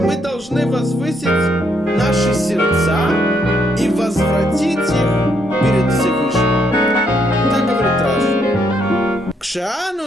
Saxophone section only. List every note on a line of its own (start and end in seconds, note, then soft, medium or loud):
1.25 1.59 G#3 medium
1.25 1.59 D#4 medium
1.25 1.59 F4 medium
1.25 1.59 A#4 loud
1.86 1.97 F3 medium
1.86 1.97 C4 medium
1.86 1.97 D#4 medium
1.86 1.97 G#4 medium
1.98 2.34 G#3 medium
1.98 2.34 D#4 loud
1.98 2.34 F4 loud
1.98 2.34 C5 loud
2.58 2.91 G#3 loud
2.58 2.91 D4 loud
2.58 2.92 F#4 loud
2.58 2.91 A#4 loud
2.95 3.07 F#3 medium
2.95 3.07 B3 medium
2.95 3.07 D4 medium
2.95 3.07 G#4 medium
3.08 3.43 G#3 medium
3.08 3.43 D4 medium
3.08 3.43 F#4 medium
3.08 3.43 B4 loud
3.44 3.78 G#3 medium
3.44 3.77 D4 medium
3.44 3.77 F#4 medium
3.44 3.77 B4 medium
4.18 4.51 A#3 medium
4.18 4.51 D#4 medium
4.18 4.50 G4 medium
4.18 4.51 C5 medium
4.75 4.88 G3 medium
4.75 4.87 D4 medium
4.75 4.87 D#4 medium
4.75 4.87 A#4 medium
4.90 5.25 A#3 medium
4.90 5.25 D#4 medium
4.90 5.26 G4 medium
4.90 5.25 D5 loud
5.50 5.83 A#3 medium
5.50 5.83 D#4 medium
5.50 5.83 F#4 medium
5.50 5.83 C5 loud
5.86 5.98 F#3 medium
5.86 5.98 C4 medium
5.86 5.97 D#4 medium
5.86 5.98 A#4 medium
5.98 6.32 A#3 medium
5.98 6.32 D#4 medium
5.98 6.31 F#4 medium
5.98 6.31 C#5 medium
6.34 6.68 A3 medium
6.34 6.68 D#4 medium
6.34 6.68 F#4 medium
6.34 6.68 C#5 loud
6.71 6.93 D#4 medium
6.71 6.93 A4 medium
6.71 6.93 C#5 medium
6.71 6.93 F#5 loud
6.94 7.06 D#4 medium
6.94 7.06 A4 medium
6.94 7.06 C#5 loud
6.94 7.06 F#5 loud
7.06 7.28 C#4 medium
7.06 7.29 G#4 medium
7.06 7.28 C5 medium
7.06 7.28 F5 loud
7.30 7.65 C#4 loud
7.30 7.64 G#4 medium
7.30 7.64 C5 medium
7.30 7.64 D#5 loud
7.67 7.79 C#4 medium
7.67 7.79 G#4 medium
7.67 7.79 C5 medium
7.67 7.79 F5 medium
7.81 8.03 C4 medium
7.81 8.03 F4 medium
7.81 8.02 G#4 medium
7.81 8.03 D#5 loud
8.04 8.40 G#3 medium
8.04 8.40 F4 medium
8.04 8.40 C5 medium
8.04 8.40 C#5 loud
8.42 8.53 G#3 medium
8.42 8.53 C#4 medium
8.42 8.53 F4 medium
8.42 8.53 C5 loud
8.55 8.68 G3 medium
8.55 8.68 C#4 medium
8.55 8.68 F4 medium
8.55 8.68 A#4 medium
8.70 8.78 C5 medium
8.79 9.14 A#3 medium
8.79 9.14 F4 medium
8.79 9.14 G4 medium
8.79 9.14 C#5 medium